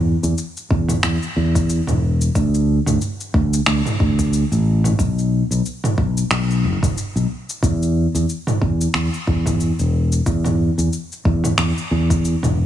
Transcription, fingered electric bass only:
Already playing: E2
0.23 E2
0.70 E2
1.03 E2
1.36 E2
1.88 E1
2.35 D2
2.87 D2
3.34 D2
3.67 D2
4.00 D2
4.52 A1
4.99 B1
5.51 B1
5.98 B1
6.31 B1
6.64 F#1
7.16 B1
7.63 E2
8.15 E2
8.61 E2
8.94 E2
9.28 E2
9.79 E1
10.26 E2
10.78 E2
11.25 E2
11.58 E2
11.91 E2
12.43 E1

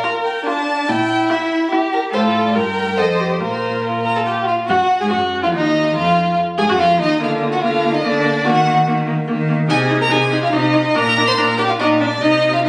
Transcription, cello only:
0.89 A#2
2.13 A2
2.56 G2
2.99 F2
3.41 A#2
4.69 F#2
5.00 G#2
5.11 F#2
5.44 F2
5.54 D#2
5.96 F2
6.58 G#2
6.69 F#2
6.80 F2
7.00 D#2
7.21 D3
7.64 D3
8.05 D3
8.47 D#3
8.88 D#3
9.29 D#3
9.70 C3
10.11 C3
10.53 C3
10.96 A#2
11.38 A#2
11.80 A#2
12.22 C3

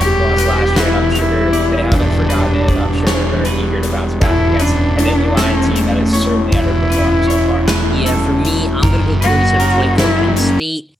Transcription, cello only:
0.01 G4
0.79 E4
1.18 E4
1.94 D4
4.23 E4
4.62 D4
5.40 C#4
5.77 A3
6.54 E4
9.23 F#4
9.99 E4
10.39 C#4

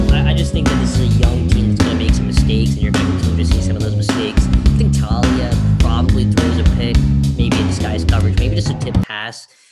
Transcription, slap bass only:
0.09 C#2
0.54 B1
0.66 B1
0.95 G#1
1.23 E2
1.52 G#2
1.80 E2
2.09 B1
2.37 C#2
2.82 B1
2.94 F#2
3.23 E2
3.52 F#2
3.80 G#2
4.37 B1
4.66 C#2
5.10 B1
5.23 B1
5.51 G#1
5.80 E2
6.09 G#2
6.38 E2
6.66 B1
6.95 C#2
7.39 B1
7.52 F#2
7.80 E2
8.09 F#2
8.37 G#2
8.94 B1

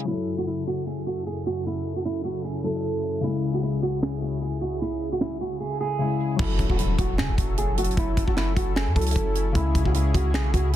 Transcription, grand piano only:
0.05 F#3 E4
0.11 A4
2.63 F#3 E4 A4
3.21 C#3 G#3
3.27 E4
5.98 C#3 G#3 E4
6.36 F#3 E4
6.42 A4
8.95 F#3 E4 A4
9.52 C#3 G#3
9.58 E4

